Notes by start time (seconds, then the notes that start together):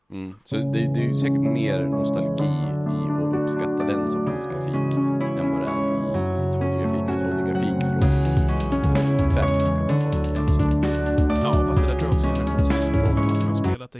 0.51 C#3
0.75 E3
0.98 G#3 C#4
1.22 C#4
1.45 E4 C#5
1.69 C#4
1.92 G#3 C#5
2.16 E3
2.39 D3
2.62 F#3
2.86 A3 D4
3.09 D4
3.33 F#4 D5
3.56 D4
3.80 A3 D5
4.03 F#3
4.26 C#3, swell
4.50 E3
4.73 G#3 C#4
4.97 C#4
5.20 E4 C#5
5.44 C#4
5.67 G#3 C#5
5.91 E3
6.14 F#2 F#3
6.37 C#3
6.61 F#3 C#4
6.84 A3
7.08 C#4 F#4
7.31 A3
7.55 F#3 F#5
7.78 C#3
8.02 C#2 C#3, kick, closed hi-hat, crash
8.13 closed hi-hat
8.25 E3, closed hi-hat
8.37 C#2, kick, closed hi-hat
8.48 G#3 C#4, closed hi-hat
8.60 B1, closed hi-hat
8.72 C#4, closed hi-hat
8.84 C#3, kick, closed hi-hat
8.95 E4 C#5, snare, clap, closed hi-hat
9.07 closed hi-hat
9.19 E2 C#4, kick, closed hi-hat
9.30 kick, closed hi-hat
9.42 G#3 C#5, closed hi-hat
9.48 closed hi-hat
9.54 closed hi-hat
9.60 closed hi-hat
9.66 E3, closed hi-hat
9.89 D3, closed hi-hat
10.01 closed hi-hat
10.12 D2 F#3, closed hi-hat
10.24 closed hi-hat
10.36 C#2 A3 D4, closed hi-hat
10.48 D2, kick, closed hi-hat
10.59 D4, kick, closed hi-hat
10.71 closed hi-hat
10.83 F#4 D5, snare, clap, closed hi-hat
10.95 closed hi-hat
11.06 D4, closed hi-hat
11.18 D2, kick, closed hi-hat
11.30 A3 D5, closed hi-hat
11.36 closed hi-hat
11.41 D3, closed hi-hat
11.47 closed hi-hat
11.53 D2 F#3, kick, closed hi-hat
11.77 C#2 C#3, kick, closed hi-hat
11.88 closed hi-hat
12.00 D2 E3, closed hi-hat
12.12 C#2, kick, closed hi-hat
12.23 G#3 C#4, closed hi-hat
12.35 closed hi-hat
12.47 D2 C#4, closed hi-hat
12.59 C#2, kick, closed hi-hat
12.70 E4 C#5, snare, clap, closed hi-hat
12.82 closed hi-hat
12.94 G#2 C#4, kick, closed hi-hat
13.05 kick, closed hi-hat
13.17 G#3 C#5, closed hi-hat
13.23 closed hi-hat
13.29 closed hi-hat
13.35 closed hi-hat
13.41 E3, closed hi-hat
13.64 F#2 F#3, closed hi-hat